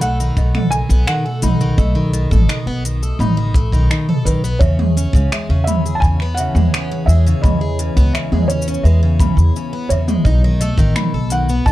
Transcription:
Already playing: upright bass B1, ambient pad B2 A4 C#5, celesta B5
0.01 twelve-string acoustic guitar A3, felt piano F#5, closed hi-hat, shaker
0.20 twelve-string acoustic guitar D#3, shaker
0.37 upright bass B1, twelve-string acoustic guitar D#3, celesta D#5, kick, shaker
0.55 twelve-string acoustic guitar A4, finger snap, mid tom
0.71 twelve-string acoustic guitar D#3, felt piano G#5, closed hi-hat, shaker
0.89 upright bass B1, twelve-string acoustic guitar B3, shaker
1.07 twelve-string acoustic guitar D#3, felt piano F#5, finger snap, shaker
1.26 twelve-string acoustic guitar A3
1.42 upright bass B1, twelve-string acoustic guitar D#4, celesta B5, closed hi-hat, mid tom, shaker
1.52 ambient pad D#6
1.61 twelve-string acoustic guitar D#3, shaker
1.78 upright bass B1, twelve-string acoustic guitar A3, felt piano D#5, kick, shaker
1.95 twelve-string acoustic guitar D#3
2.13 twelve-string acoustic guitar D#3, celesta D#5, closed hi-hat, shaker
2.31 upright bass A1, twelve-string acoustic guitar A4, kick, mid tom, shaker
2.49 twelve-string acoustic guitar D#3, finger snap, shaker
2.66 upright bass B1, twelve-string acoustic guitar B3
2.85 twelve-string acoustic guitar D#3, closed hi-hat, shaker
3.03 twelve-string acoustic guitar A3, shaker
3.19 upright bass A1, twelve-string acoustic guitar D#4, celesta B5, mid tom, shaker
3.37 twelve-string acoustic guitar D#3
3.54 twelve-string acoustic guitar A3, kick, closed hi-hat
3.72 upright bass B1, twelve-string acoustic guitar D#3, kick, shaker
3.90 twelve-string acoustic guitar D#3, celesta D#5, finger snap, shaker
4.09 twelve-string acoustic guitar A4, mid tom
4.25 upright bass B1, twelve-string acoustic guitar D#3, felt piano B4, closed hi-hat, shaker
4.44 twelve-string acoustic guitar B3, shaker
4.59 upright bass E2, twelve-string acoustic guitar C#3, ambient pad E3, felt piano C#5, celesta E5, kick, shaker
4.79 twelve-string acoustic guitar G#3, mid tom
4.84 ambient pad B3
4.95 twelve-string acoustic guitar C#4, ambient pad C#5, closed hi-hat, shaker
5.13 upright bass C#2, twelve-string acoustic guitar C#3, kick, shaker
5.32 twelve-string acoustic guitar G#3, celesta E5, finger snap, shaker
5.49 upright bass E2, twelve-string acoustic guitar C#3
5.64 felt piano E5, celesta B5, closed hi-hat, mid tom, shaker
5.68 twelve-string acoustic guitar C#3
5.78 ambient pad G#4
5.86 twelve-string acoustic guitar G#4, shaker
5.95 felt piano A5
6.00 upright bass E2, felt piano G#5, kick, shaker
6.05 twelve-string acoustic guitar C#3
6.20 twelve-string acoustic guitar B3, finger snap
6.35 celesta E5, felt piano F#5, closed hi-hat, shaker
6.40 twelve-string acoustic guitar C#3
6.55 upright bass E2, twelve-string acoustic guitar G#3, mid tom, shaker
6.74 twelve-string acoustic guitar C#4, finger snap, shaker
6.91 twelve-string acoustic guitar C#3
7.06 upright bass E2, twelve-string acoustic guitar G#3, felt piano E5, celesta E5, shaker
7.27 twelve-string acoustic guitar C#3, shaker
7.42 upright bass E2, twelve-string acoustic guitar C#3, felt piano D#5, celesta B5, kick, mid tom, shaker
7.61 twelve-string acoustic guitar G#4
7.79 twelve-string acoustic guitar C#3, closed hi-hat, shaker
7.97 upright bass C#2, twelve-string acoustic guitar B3, kick, shaker
8.13 twelve-string acoustic guitar C#3, celesta E5, finger snap, shaker
8.32 upright bass E2, twelve-string acoustic guitar G#3, mid tom
8.42 felt piano D#5
8.48 twelve-string acoustic guitar C#4, felt piano C#5, closed hi-hat, shaker
8.62 shaker
8.68 twelve-string acoustic guitar C#3, shaker
8.74 shaker
8.83 upright bass E2, twelve-string acoustic guitar G#3, felt piano B4, celesta E5, shaker
9.03 twelve-string acoustic guitar C#3
9.20 twelve-string acoustic guitar C#3, celesta B5, kick, closed hi-hat, mid tom, shaker
9.37 upright bass E2, twelve-string acoustic guitar G#4, shaker
9.56 twelve-string acoustic guitar C#3, shaker
9.73 twelve-string acoustic guitar B3
9.89 upright bass E2, twelve-string acoustic guitar C#3, felt piano C#5, celesta E5, closed hi-hat, shaker
10.08 twelve-string acoustic guitar G#3, mid tom, shaker
10.24 upright bass B1, ambient pad B2, twelve-string acoustic guitar D#4, felt piano D#5, kick, shaker
10.44 twelve-string acoustic guitar D#3
10.60 twelve-string acoustic guitar A3, celesta D#5, closed hi-hat, shaker
10.78 upright bass A1, twelve-string acoustic guitar D#3, kick, shaker
10.96 twelve-string acoustic guitar D#3, celesta B5, finger snap, mid tom, shaker
11.10 upright bass B1, ambient pad A4, twelve-string acoustic guitar A4
11.23 ambient pad D#5
11.30 twelve-string acoustic guitar D#3, felt piano F#5, closed hi-hat, shaker
11.49 twelve-string acoustic guitar B3, shaker
11.66 upright bass B1, twelve-string acoustic guitar D#3, celesta D#5, felt piano A5, kick, shaker

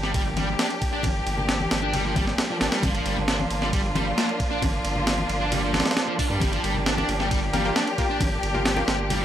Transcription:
Already playing: sub bass G1, string section F3 A#3 D4 G4
0.03 distorted electric guitar G3, snare
0.14 distorted electric guitar G3, kick, ride
0.37 distorted electric guitar G3, ride, high conga
0.59 distorted electric guitar D4, snare, ride
0.70 ride
0.82 kick, ride
0.93 distorted electric guitar D4
1.03 sub bass G1, kick, ride, high conga
1.26 sub bass G1, ride
1.38 low conga
1.49 snare, ride
1.60 high conga
1.71 sub bass G1, snare, ride
1.83 distorted electric guitar D4
1.94 distorted electric guitar G3, ride, low conga
2.05 distorted electric guitar F3
2.16 distorted electric guitar G3, kick, ride, high conga
2.27 snare
2.38 snare, ride
2.50 distorted electric guitar F3
2.61 sub bass G1, distorted electric guitar D4, snare, ride
2.72 distorted electric guitar G3, snare, ride
2.83 sub bass G1, distorted electric guitar G3, string section F4, kick, ride, high conga
2.95 distorted electric guitar F3, ride
3.06 sub bass G1, distorted electric guitar G3, ride
3.17 low conga
3.28 distorted electric guitar D4, snare, ride
3.40 high conga
3.50 sub bass G1, ride
3.62 distorted electric guitar G3, snare
3.73 distorted electric guitar G3, kick, ride
3.95 distorted electric guitar G3, ride, high conga
4.18 distorted electric guitar D4, snare, ride
4.29 ride
4.40 kick, ride
4.51 distorted electric guitar D4
4.62 sub bass G1, kick, ride, high conga
4.85 sub bass G1, ride
4.96 low conga
5.07 snare, ride
5.18 high conga
5.29 sub bass G1, ride
5.41 distorted electric guitar D4
5.52 distorted electric guitar G3, ride, low conga
5.63 distorted electric guitar F3
5.74 sub bass G1, distorted electric guitar G3, snare, ride, high conga
5.80 snare, ride
5.86 snare, ride
5.91 snare, ride
5.97 snare, ride
6.08 distorted electric guitar F3
6.19 distorted electric guitar D4, kick, open hi-hat
6.30 sub bass G2, distorted electric guitar G3
6.40 sub bass G1, distorted electric guitar G3, string section G4, kick, ride, high conga
6.53 distorted electric guitar F3, ride
6.63 sub bass G1, distorted electric guitar G3, ride
6.74 low conga
6.86 distorted electric guitar D4, snare, ride
6.98 distorted electric guitar D4, muted conga, high conga
7.08 sub bass G1, ride
7.20 distorted electric guitar G3, snare
7.31 distorted electric guitar G3, kick, ride
7.53 distorted electric guitar G3, synth stab A#3 F4 G4, ride, high conga
7.65 synth stab A#3 F4 G4
7.76 distorted electric guitar D4, snare, ride
7.87 ride
7.98 synth stab A#3 F4 G4, kick, ride
8.10 distorted electric guitar D4
8.21 sub bass G1, kick, ride, high conga
8.43 sub bass G1, ride
8.54 synth stab A#3 F4 G4, low conga
8.66 snare, ride
8.76 synth stab A#3 F4 G4, muted conga, high conga
8.88 sub bass G1, snare, ride
9.10 distorted electric guitar G3, ride, low conga
9.21 distorted electric guitar F3

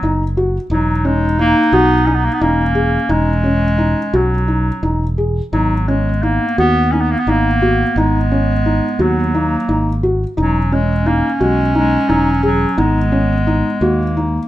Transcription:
Already playing: clarinet F#3 B3
0.03 fingered electric bass F#1, felt piano D#4
0.37 felt piano F#4
0.70 fingered electric bass E1, clarinet F#3 D#4, felt piano D#4
1.05 clarinet G#3, felt piano C#4
1.39 clarinet A#3, felt piano D#4
1.72 fingered electric bass B1, clarinet B3, felt piano F#4
2.06 clarinet C#4, felt piano D#4
2.15 clarinet B3
2.25 clarinet A#3
2.34 clarinet B3
2.41 fingered electric bass E1, clarinet A#3 C#4, felt piano D#4
2.75 felt piano G#4
3.09 fingered electric bass E1, clarinet G#3, felt piano D#4
3.44 felt piano C#4
3.78 felt piano D#4
4.14 fingered electric bass B1, clarinet F#3, felt piano F#4
4.48 felt piano D#4
4.83 fingered electric bass E1, felt piano D#4
5.18 felt piano G#4
5.52 fingered electric bass G#1, clarinet F#3 B3, felt piano D#4
5.88 clarinet G#3, felt piano C#4
6.23 clarinet A#3, felt piano D#4
6.58 fingered electric bass D#2, clarinet B3, felt piano F#4
6.91 clarinet C#4, felt piano D#4
7.01 clarinet B3
7.11 clarinet A#3
7.19 clarinet B3
7.27 fingered electric bass G#1, clarinet A#3, felt piano D#4
7.62 felt piano F#4
7.96 fingered electric bass G#1, clarinet G#3, felt piano D#4
8.32 felt piano C#4
8.66 felt piano D#4
8.99 fingered electric bass D#2, clarinet F#3, felt piano F#4
9.34 clarinet A#3, felt piano D#4
9.69 fingered electric bass G#1, felt piano D#4
10.03 felt piano F#4
10.37 fingered electric bass E1, clarinet F#3 C#4, felt piano D#4
10.72 clarinet G#3, felt piano C#4
11.06 clarinet A#3, felt piano D#4
11.34 clarinet A#3
11.40 fingered electric bass B1, clarinet G#3, felt piano F#4
11.75 clarinet G#3, felt piano D#4
12.09 fingered electric bass E1, clarinet F#3, felt piano D#4
12.43 clarinet F#3, felt piano G#4
12.78 fingered electric bass G#1, clarinet G#3 B3, felt piano D#4
13.12 felt piano C#4
13.47 felt piano D#4
13.81 fingered electric bass D#2, clarinet A#3, felt piano F#4
14.17 felt piano D#4

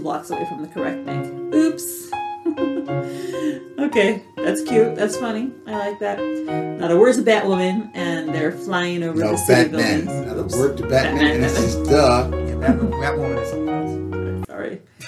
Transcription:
0.32 grand piano G#5
0.77 marimba C#4, grand piano C5
1.07 pipe organ C#3, marimba F4, grand piano F5
1.38 marimba F4
1.52 grand piano C5
2.12 grand piano G#5
2.57 marimba C#4, grand piano C5
2.87 pipe organ C#3, marimba F4, grand piano F5
3.17 marimba F#4
3.33 grand piano C5
3.92 grand piano A#5
4.37 marimba D#4, grand piano C5
4.67 pipe organ D#3, marimba F#4, grand piano F#5
4.97 marimba F#4
5.13 grand piano C5
5.73 grand piano A#5
6.17 marimba D#4, grand piano C5
6.48 pipe organ D#3, marimba F#4, grand piano F#5
6.78 marimba F4
6.93 grand piano C5
7.53 grand piano G#5
7.98 marimba C#4, grand piano C5
8.28 pipe organ C#3, marimba F4, grand piano F5
8.58 marimba F4
8.73 grand piano C5
9.33 grand piano G#5
9.77 marimba C#4, grand piano C5
10.07 pipe organ C#3, marimba F4, grand piano F5
10.22 double bass section D#2, marimba F#4
10.53 marimba F#4, grand piano C#5
10.83 grand piano A#4
10.97 marimba A#4
11.12 grand piano A#5
11.27 marimba A#4
11.42 pipe organ C#4
11.58 grand piano C#5
11.72 marimba D#4
11.87 pipe organ D#3, grand piano F#5
12.02 marimba F#4
12.32 marimba F#4, grand piano C#5
12.63 grand piano A#4
12.77 marimba A#4
12.92 grand piano A#5
13.07 marimba A#4
13.23 pipe organ C#4
13.37 grand piano C#5
13.53 marimba D#4
13.67 pipe organ D#3, grand piano F#5
13.82 double bass section F#2, marimba F#4
14.12 marimba F#4, grand piano A#4

